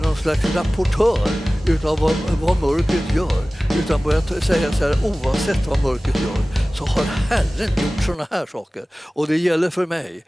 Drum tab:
HH |o-o-o-o-o-o-o-o-|o-o-o-o-o-o-o-o-|o-o-o-o-o-o-o-o-|o-o-o-o-o-o-o-o-|
SD |----o-------o---|----o-------o---|----o-------o---|----o-------o---|
BD |o--o--o-o--o--o-|o--o--o-o--o--o-|o--o--o-o--o--o-|o--o--o-o--o--o-|

HH |o-o-o-o-o-o-o-o-|
SD |----o-------o---|
BD |o--o--o-o--o--o-|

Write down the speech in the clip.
någon slags rapportör utav vad, vad mörkret gör utan börja säga så här oavsett vad mörkret gör så har Herren gjort såna här saker och det gäller för mig.